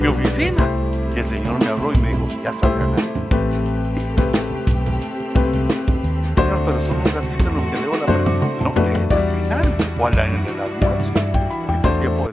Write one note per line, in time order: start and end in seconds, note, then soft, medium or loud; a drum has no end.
0.00 0.51 B1 medium
0.00 0.60 G3 loud
0.00 3.27 G3 medium
0.00 0.56 D4 medium
0.00 0.61 D4 medium
0.00 0.56 F#4 medium
0.00 0.61 F#4 medium
0.00 0.56 B4 medium
0.00 0.61 B4 loud
0.08 closed hi-hat soft
0.08 high conga medium
0.24 snare loud
0.24 closed hi-hat medium
0.24 muted conga soft
0.42 closed hi-hat soft
0.42 high conga soft
0.42 low conga medium
0.58 1.49 C2 medium
0.58 1.68 A3 medium
0.58 3.28 A3 medium
0.58 3.28 C4 medium
0.58 1.68 E4 medium
0.58 3.28 E4 medium
0.58 1.68 G4 medium
0.58 1.68 C5 medium
0.58 kick loud
0.58 open hi-hat soft
0.78 closed hi-hat soft
0.93 closed hi-hat medium
1.12 closed hi-hat soft
1.12 muted conga soft
1.27 closed hi-hat medium
1.45 closed hi-hat soft
1.45 high conga medium
1.61 snare loud
1.61 closed hi-hat medium
1.77 muted fingered electric bass stroke soft
1.77 closed hi-hat soft
1.77 muted conga soft
1.77 high conga medium
1.94 2.25 B1 medium
1.94 kick medium
1.94 closed hi-hat medium
1.94 low conga medium
2.13 closed hi-hat soft
2.13 low conga medium
2.29 closed hi-hat medium
2.29 muted conga soft
2.47 2.62 C6 medium
2.47 muted conga soft
2.62 2.93 C2 medium
2.62 3.07 A3 medium
2.62 3.07 E4 medium
2.62 3.07 G4 medium
2.62 3.07 C5 medium
2.62 2.80 E6 medium
2.62 kick medium
2.62 closed hi-hat medium
2.62 high conga medium
2.81 3.28 C6 medium
2.81 closed hi-hat soft
2.81 high conga medium
2.97 snare loud
2.97 closed hi-hat medium
2.97 muted conga soft
3.15 closed hi-hat soft
3.15 muted conga soft
3.15 high conga soft
3.15 low conga medium
3.30 4.52 A1 medium
3.30 6.34 A3 medium
3.30 3.99 A3 medium
3.30 9.06 C4 medium
3.30 3.99 C4 medium
3.30 6.34 G4 medium
3.30 3.99 G4 medium
3.30 4.00 B4 medium
3.30 kick loud
3.30 closed hi-hat medium
3.51 snare soft
3.51 closed hi-hat soft
3.65 closed hi-hat medium
3.65 muted conga soft
3.84 closed hi-hat soft
4.00 closed hi-hat medium
4.17 4.92 A3 medium
4.17 4.92 C4 medium
4.17 4.92 G4 medium
4.17 4.93 B4 medium
4.17 kick medium
4.17 snare soft
4.17 closed hi-hat soft
4.17 high conga medium
4.33 snare loud
4.33 closed hi-hat medium
4.33 muted conga soft
4.50 high conga medium
4.67 4.97 B1 medium
4.67 kick medium
4.67 closed hi-hat medium
4.67 low conga medium
4.86 closed hi-hat soft
4.86 low conga medium
5.01 closed hi-hat medium
5.01 muted conga soft
5.20 muted conga soft
5.35 5.66 C2 medium
5.35 6.00 A3 medium
5.35 6.00 C4 medium
5.35 6.01 G4 medium
5.35 6.01 B4 medium
5.35 kick medium
5.35 closed hi-hat medium
5.35 high conga medium
5.53 closed hi-hat medium
5.53 high conga medium
5.69 snare loud
5.69 closed hi-hat medium
5.69 muted conga soft
5.88 kick medium
5.88 closed hi-hat soft
5.88 muted conga soft
5.88 high conga soft
5.88 low conga medium
6.04 6.34 D#2 medium
6.04 closed hi-hat medium
6.22 snare soft
6.22 closed hi-hat soft
6.37 7.40 D2 medium
6.37 9.08 D3 medium
6.37 9.08 A3 medium
6.37 7.25 A3 medium
6.37 7.25 D4 medium
6.37 9.08 F#4 medium
6.37 7.25 F#4 loud
6.37 7.25 C5 loud
6.37 kick medium
6.37 closed hi-hat medium
6.37 muted conga soft
6.56 closed hi-hat soft
6.56 muted conga soft
6.71 closed hi-hat medium
6.89 closed hi-hat soft
6.89 high conga medium
7.05 snare loud
7.05 closed hi-hat medium
7.05 muted conga soft
7.23 closed hi-hat soft
7.23 muted conga soft
7.23 high conga medium
7.40 7.70 E2 medium
7.40 kick medium
7.40 closed hi-hat medium
7.40 low conga medium
7.58 closed hi-hat soft
7.58 low conga medium
7.74 snare soft
7.92 snare medium
8.07 8.39 F#2 medium
8.07 8.52 A3 medium
8.07 8.52 D4 medium
8.07 8.52 F#4 medium
8.07 8.52 C5 medium
8.07 8.25 F#6 medium
8.07 high tom medium
8.07 high conga medium
8.26 8.41 D6 medium
8.26 high tom medium
8.26 high conga medium
8.42 8.60 C6 medium
8.42 mid tom medium
8.42 muted conga soft
8.60 9.08 A5 medium
8.60 mid tom medium
8.60 muted conga soft
8.60 high conga soft
8.60 low conga medium
8.76 9.07 F2 medium
8.76 8.99 A3 medium
8.76 8.99 D4 medium
8.76 8.99 F#4 medium
8.76 8.99 B4 medium
8.76 floor tom loud
8.95 floor tom medium
9.10 10.09 E2 medium
9.10 12.27 E3 medium
9.10 9.17 F#3 medium
9.10 11.81 D4 medium
9.10 9.98 E4 medium
9.10 12.27 E4 medium
9.10 9.98 F#4 medium
9.10 11.81 F#4 medium
9.10 9.99 D5 loud
9.10 kick medium
9.10 closed hi-hat medium
9.10 muted conga soft
9.17 10.01 G3 loud
9.30 muted conga soft
9.45 closed hi-hat medium
9.63 kick medium
9.63 snare soft
9.63 closed hi-hat soft
9.63 high conga medium
9.79 snare loud
9.79 closed hi-hat medium
9.79 muted conga soft
9.96 high conga medium
10.13 10.44 F#2 medium
10.13 kick medium
10.13 closed hi-hat medium
10.32 closed hi-hat soft
10.32 low conga medium
10.48 closed hi-hat medium
10.48 muted conga soft
10.66 closed hi-hat soft
10.66 muted conga soft
10.81 11.12 G2 medium
10.81 11.25 G3 medium
10.81 11.25 E4 medium
10.81 11.26 F#4 medium
10.81 11.26 D5 medium
10.81 kick medium
10.81 closed hi-hat medium
10.81 high conga medium
11.00 closed hi-hat soft
11.00 high conga medium
11.15 11.46 G2 medium
11.15 11.34 E5 medium
11.15 snare loud
11.15 closed hi-hat medium
11.15 muted conga soft
11.34 11.49 G5 medium
11.34 kick medium
11.34 muted conga soft
11.34 low conga medium
11.50 11.68 B5 medium
11.50 closed hi-hat medium
11.69 11.83 E2 medium
11.69 12.01 G5 medium
11.69 closed hi-hat soft
11.84 12.27 E2 medium
11.84 12.27 A3 loud
11.84 12.27 C4 medium
11.84 12.27 D4 medium
11.84 12.27 F#4 medium
11.84 12.27 A4 medium
11.84 12.27 C5 loud
11.84 kick medium
11.84 closed hi-hat medium
11.84 muted conga soft
12.03 closed hi-hat soft
12.03 muted conga soft
12.18 closed hi-hat medium